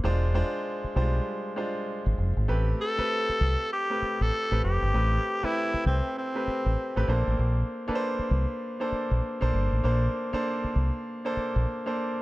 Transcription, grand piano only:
X:1
M:4/4
L:1/16
Q:"Swing 16ths" 1/4=98
K:Aphr
V:1 name="Grand piano"
[^G,DFc]2 [G,DFc]4 [=G,^G,DFc]4 [G,DFc]6 | [A,CG=B]3 [A,CGB]6 [A,CGB]4 [A,CGB]3 | [A,CG=B]3 [A,CGB]6 [A,CGB]4 [A,CGB] [_B,DAc]2- | [B,DAc]3 [B,DA=Bc]6 [_B,DAc]4 [B,DAc]3 |
[B,DAc]3 [B,DAc]6 [B,DAc]4 [B,DAc]3 |]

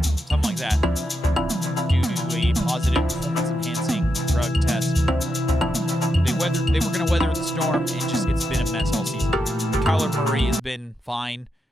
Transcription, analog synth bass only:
X:1
M:4/4
L:1/16
Q:1/4=113
K:Dm
V:1 name="Analog synth bass" clef=bass
D,, z D,, z2 D,, D,, z2 D,, D,,, z3 F,, z | z2 D,, z2 D,, D,, z6 z A,,, z | D,, z D,, z2 D,, D,, z2 D,, D,,, z3 F,, z | z2 D,, z2 D,, D,, z6 z A,,, z |
G,,, z G,,, z2 G,,, G,,, z2 G,,, G,, z3 B,,, z |]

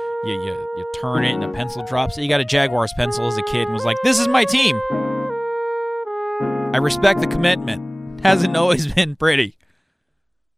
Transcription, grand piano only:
X:1
M:4/4
L:1/16
Q:"Swing 16ths" 1/4=80
K:Bbm
V:1 name="Grand piano"
z6 [E,G,A,DGb]2 a g f2 e e f2 | z8 z2 [D,A,B,CE]2 z4 | z2 [D,A,B,CF]2 z2 [D,A,B,CE]6 [D,A,B,CF]2 z2 |]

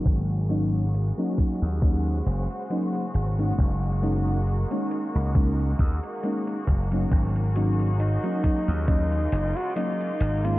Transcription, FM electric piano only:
X:1
M:4/4
L:1/16
Q:"Swing 16ths" 1/4=68
K:Abmix
V:1 name="FM electric piano"
[G,B,DE]2 [G,B,DE]2 z [G,B,DE]3 [G,B,DE]2 z2 [G,B,DE]2 z [A,B,DE]- | [A,B,DE]2 [A,B,DE]2 z [A,B,DE]3 [A,B,DE]2 z2 [A,B,DE]2 z [G,B,DE]- | [G,B,DE]2 [G,B,DE]2 z [G,B,DE]3 [G,B,DE]2 z2 [G,B,DE]2 z [A,B,DE] |]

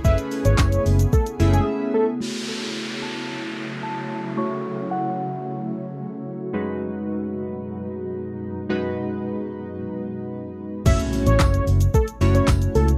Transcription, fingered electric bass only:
X:1
M:4/4
L:1/16
Q:1/4=111
K:F#dor
V:1 name="Fingered electric bass" clef=bass
F,,, z2 G,,, F,,,2 F,,,2 z2 F,,,2 z4 | z16 | z16 | z16 |
z16 | F,,, z2 A,,, F,,,2 F,,,2 z2 F,,,2 F,,,2 C,,2 |]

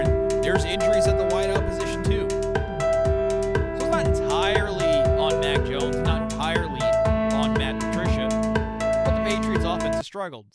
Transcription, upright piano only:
X:1
M:4/4
L:1/8
Q:1/4=120
K:Em
V:1 name="Upright piano"
G, z g e G, z E E | G, z g e G, z E E | G, z g e G, B B, B, | A, z a e A, z E E |
A, z a e A, z E E |]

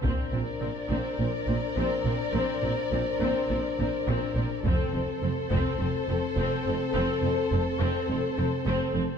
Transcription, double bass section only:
X:1
M:4/4
L:1/8
Q:1/4=104
K:Bb
V:1 name="Double bass section" clef=bass
B,,, B,,, B,,, B,,, B,,, B,,, B,,, B,,, | B,,, B,,, B,,, B,,, B,,, B,,, B,,, B,,, | F,,, F,,, F,,, F,,, F,,, F,,, F,,, F,,, | F,,, F,,, F,,, F,,, F,,, F,,, F,,, F,,, |]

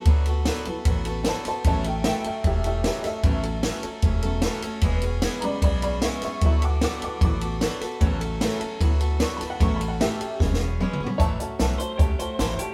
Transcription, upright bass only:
X:1
M:4/4
L:1/8
Q:1/4=151
K:A
V:1 name="Upright bass" clef=bass
D,,3 z A,,,3 z | A,,,3 z E,,,3 z | A,,,3 z E,,,3 z | E,,,3 z B,,,3 z |
D,,3 z A,,,3 z | A,,,3 z D,,3 z | A,,,3 z E,,,3 z | A,,, z B,,, z C,, z A,,, z |]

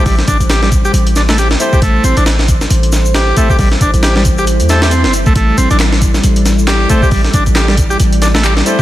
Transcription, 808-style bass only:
X:1
M:4/4
L:1/16
Q:"Swing 16ths" 1/4=136
K:Am
V:1 name="808-style bass" clef=bass
A,,, z A,,, A,,,4- A,,, A,,,6 z2 | A,,, z A,,, A,,,4- A,,, A,,,6 z2 | A,,, z A,,, A,,,6 E,,4 G,,,3 | A,,, z A,,, A,,,4- A,,, A,,,6 z2 |
A,,, z A,,, A,,,4- A,,, A,,,6 z2 |]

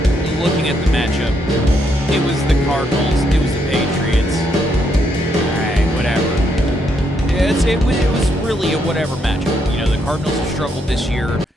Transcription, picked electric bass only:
X:1
M:4/4
L:1/8
Q:1/4=147
K:Elyd
V:1 name="Picked electric bass" clef=bass
E,,, E,,, E,,, E,,, E,, C,, E,,, ^B,,, | C,, C,, C,, C,, C, B,, C,, C,, | F,,, F,,, F,,, F,,, F,, E,, F,,, F,,, | E,,, E,,, E,,, E,,, E,, C,, E,,, ^E,,, |
F,,, F,,, F,,, F,,, F,, E,, F,,, F,,, | F,,, F,,, F,,, F,,, F,,, F,,, C,, F,,, | F,,, F,,, A,,, F,,, F,,, F,,, C,, F,,, |]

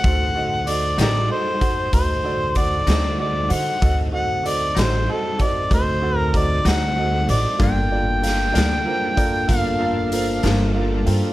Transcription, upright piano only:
X:1
M:12/8
L:1/8
Q:3/8=64
K:Dphr
V:1 name="Upright piano"
[^FAc^f] [FAce] [FAce] [FAce] [FAce] [FAcf] [FAce] [FAcd] [FAcf] [FAce] [FAce] [FAce] | [^FAce] [FAce] [FAce] [FAce] [FAce] [FAce] [FAce] [FAc^f] [FAce] [FAce] [FAce] [FAce] | [FABd] [FABd] [FABf] [FABd] [FABc] [FABd] [FABf] [FABf] [FABc] [FABc] [FABf] [FABcg] |]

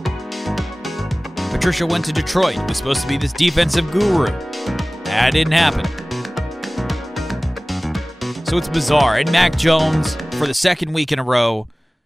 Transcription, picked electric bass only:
X:1
M:4/4
L:1/16
Q:1/4=114
K:B
V:1 name="Picked electric bass" clef=bass
G,,, z2 G,,, z3 G,,, G,,, z F,, B,,, z2 G,, z | G,,, z2 G,,, z3 G,,, z3 C,, z2 B,,, F,,, | B,,, z2 B,,, z3 B,,, B,,, z F,, D,, z2 B,, z | B,,, z2 B,,, z3 B,,, B,,, z F,, D,, z2 B,, z |
B,,, z2 B,,, z3 B,,, B,,, z F,, D,, z2 B,, z |]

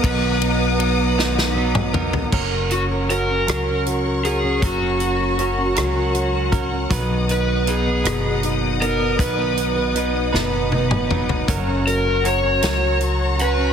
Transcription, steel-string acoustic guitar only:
X:1
M:6/8
L:1/16
Q:3/8=52
K:B
V:1 name="Steel-string acoustic guitar"
B,,2 D4 D2 B,2 D2 | [F,A] C F A F C [F,A] C F A F C | [F,A] C F A F C [F,A] C F A F C | [B,,B] B, D B D B, [B,,B] B, D2 D B, |
[B,,B] B, D B D B, [B,,B] B, D B D B, | [F,A] C F A F C [F,A] C F2 F C |]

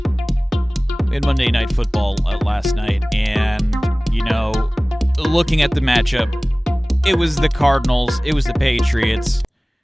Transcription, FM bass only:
X:1
M:4/4
L:1/8
Q:"Swing 16ths" 1/4=127
K:Cm
V:1 name="FM bass" clef=bass
z F,,, z F,,, z C,, z F,,, | z F,,, z F,,, z F,,, z F,,, | z F,,, z F,,, z C,, z F,,, | z F,,, z F,,, z C,, z F,,, |
z F,,, z F,,, z C,, z F,,, |]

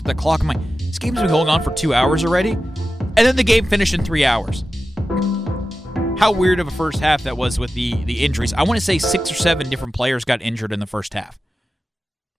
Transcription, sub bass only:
X:1
M:4/4
L:1/16
Q:1/4=122
K:Ddor
V:1 name="Sub bass" clef=bass
D,,6 F,, z8 A,,,- | A,,,6 F,, z A,,, z D,,4 D,,2 | A,,,6 C,, z8 E,,,- | E,,,6 C,, z E,,, z A,,,4 A,,,2 |
D,,6 F,, z8 A,,, |]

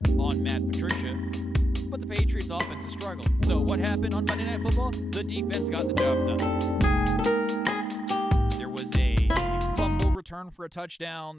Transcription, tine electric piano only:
X:1
M:4/4
L:1/16
Q:"Swing 16ths" 1/4=71
K:Fdor
V:1 name="Tine electric piano"
z16 | z8 z [B,G] [DB] [Ec] d2 g2 | z16 |]
V:2 name="Tine electric piano"
[F,,A,B,CEG]16 | [F,,A,B,CEA]8- [F,,A,B,CEA]2 z2 [F,,G,=A,CDEG]4 | [G,A,B,Eg]16 |]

